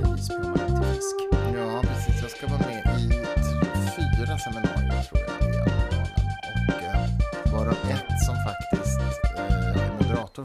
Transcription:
<<
  \new Staff \with { instrumentName = "Tonewheel organ" } { \time 4/4 \key g \minor \tempo 4 = 117 f'8 f'4 g'4. bes''8 g''8~ | g''8 g''4 f''8 d''4 bes''8 g''8~ | g''8 g''4 f''8 d''4 bes''8 g''8~ | g''8 g''4 f''8 d''4 bes''8 g''8 |
f''8 f''8 d''4 f''4 bes''8 g''8 | }
  \new Staff \with { instrumentName = "Horn section" } { \time 4/4 \key g \minor r4 <f d' bes'>16 r16 <f d' bes'>16 r8. <f d' bes'>8 r8 <f d' bes'>8 | r4 <f d' bes'>16 r16 <f d' bes'>16 r8 <f d' bes'>16 r8 <f d' bes'>8. r16 | r4 <f d' bes'>16 r16 <f d' bes'>16 r8 <f d' bes'>16 r8 <f d' bes'>8. r16 | r4 <f d' bes'>16 r16 <f d' bes'>16 r8 <f d' bes'>16 r8 <f d' bes'>8. r16 |
r4 <f d' bes'>16 r16 <f d' bes'>16 r8 <f d' bes'>16 r8 <f d' bes'>8. r16 | }
  \new Staff \with { instrumentName = "Picked electric bass" } { \clef bass \time 4/4 \key g \minor g,,8 r8. c,8 r8. g,,8 r8 g,,8 | g,,16 r8 bes,,16 r8 bes,,8 r8 d,8 r16 g,16 r16 f,,16 | g,,8 r8. c,8 r8. bes,,8 g,,16 r16 f,,16 r16 | g,,16 r8 bes,,16 r8 bes,,8 r8 d,8 r16 g,16 r16 f,,16 |
g,,8 r8. c,8 r8. bes,,8 g,,16 r16 f,,16 r16 | }
  \new DrumStaff \with { instrumentName = "Drums" } \drummode { \time 4/4 <hh bd>16 hh16 hh16 hh16 sn16 hh16 hho16 hh16 r8 <cymc bd sn>8 r8 <cymc bd sn>8 | <cymc bd>16 hh16 hh16 hh16 sn16 hh16 <hho bd>16 hh16 <hh bd>16 <hh sn>16 <hh bd>16 hh16 sn16 hh16 hh16 hh16 | <hh bd>16 hh16 hh16 hh16 sn16 hh16 hho16 hh16 <hh bd>16 <hh sn>16 <hh bd>16 hh16 sn16 <hh bd>16 hh16 hh16 | <hh bd>16 hh16 hh16 hh16 sn16 hh16 <hho bd>16 hh16 <hh bd>16 <hh sn>16 <hh bd>16 hh16 sn16 hh16 hh16 hh16 |
<hh bd>16 hh16 hh16 hh16 sn16 hh16 hho16 hh16 <hh bd>16 hh16 <hh bd>16 hh16 sn8 sn16 sn16 | }
>>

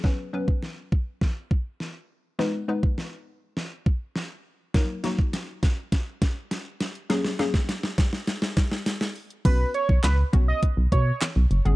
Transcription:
<<
  \new Staff \with { instrumentName = "Analog synth lead" } { \time 4/4 \key b \major \tempo 4 = 102 r1 | r1 | r1 | r1 |
b'8 cis''8 b'16 r8 dis''16 r8 cis''8 r4 | }
  \new Staff \with { instrumentName = "Synth pluck" } { \time 4/4 \key b \major <fis b cis' b'>16 r16 <fis b cis' b'>4. r2 | <gis b dis' b'>16 r16 <gis b dis' b'>4. r2 | <fis ais dis' ais'>16 r16 <fis ais dis' fis'>4. r2 | <fis ais cis' gis'>16 r16 <fis ais cis' gis'>4. r2 |
<b cis' fis'>4 r8 <b cis' fis'>4. r8. <b cis' gis'>16 | }
  \new Staff \with { instrumentName = "FM bass" } { \clef bass \time 4/4 \key b \major r1 | r1 | r1 | r1 |
b,,8 r16 b,,16 cis,8 b,,8 r16 b,,16 b,8 r16 b,,16 fis,,16 g,,16 | }
  \new DrumStaff \with { instrumentName = "Drums" } \drummode { \time 4/4 <bd sn>8. bd16 sn8 bd8 <bd sn>8 bd8 sn4 | sn8. bd16 sn4 sn8 bd8 sn4 | <hh bd sn>8 <hh sn>16 bd16 <hh sn>8 <hh bd sn>8 <hh bd sn>8 <hh bd sn>8 <hh sn>8 <hh sn>16 hh16 | <hh sn>16 sn16 <hh sn>16 <bd sn>16 <hh sn>16 sn16 <hh bd sn>16 sn16 <hh sn>16 sn16 <hh bd sn>16 sn16 <hh sn>16 sn16 hho16 hh16 |
<cymc hh bd>8 hh16 bd16 <hc hh sn>8 <hh bd>8 <hh bd>8 <hh bd>8 <hc hh sn>8 hh16 hh16 | }
>>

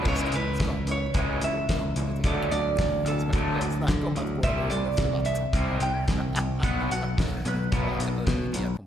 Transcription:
<<
  \new Staff \with { instrumentName = "Resonator guitar played with a steel bar" } { \time 4/4 \key cis \phrygian \tempo 4 = 110 cis''8 b'4 cis''4 e''4. | d''8 d''4 a'2 r8 | e''8 d''4 e''4 g''4. | fis''8 fis''4 b'2 r8 | }
  \new Staff \with { instrumentName = "Overdriven electric guitar" } { \clef bass \time 4/4 \key cis \phrygian <cis e gis>8 <cis e>8 <cis e>8 <cis e>8 <cis e gis>8 <cis e>8 <cis e>8 <cis e>8 | <d fis a>8 <d fis>8 <d fis>8 <d fis>8 <d fis a>8 <d fis>8 <d fis>8 <d fis>8 | <c g c'>8 <c g>8 <c g>8 <c g>8 <c g c'>8 <c g>8 <c g>8 <c g>8 | <b, fis b>8 <b, fis>8 <b, fis>8 <b, fis>8 <b, fis b>8 <b, fis>8 <b, fis>8 <b, fis>8 | }
  \new Staff \with { instrumentName = "Picked electric bass" } { \clef bass \time 4/4 \key cis \phrygian cis,8 cis,8 cis,4 cis,8 cis,8 cis,8 cis,8 | d,8 d,8 d,8 d,8 d,8 d,8 d8 d,8 | c,8 c,8 c,4 c,8 c,8 c,8 c,8 | b,,8 b,,8 b,,8 b,,8 b,,8 b,,8 b,8 b,,8 | }
  \new DrumStaff \with { instrumentName = "Drums" } \drummode { \time 4/4 <cymc bd>8 hh8 <hh bd sn>8 hh8 <hh bd>8 hh8 <hh bd sn>8 hh8 | <hh bd>8 hh8 <hh bd sn>8 hh8 <hh bd>8 hh8 <hh bd sn>8 hh8 | <hh bd>8 hh8 <hh bd sn>8 hh8 <hh bd>8 hh8 <hh bd sn>8 hh8 | <hh bd>8 hh8 <hh bd sn>8 hh8 <hh bd>8 hh8 <hh bd sn>8 hh8 | }
>>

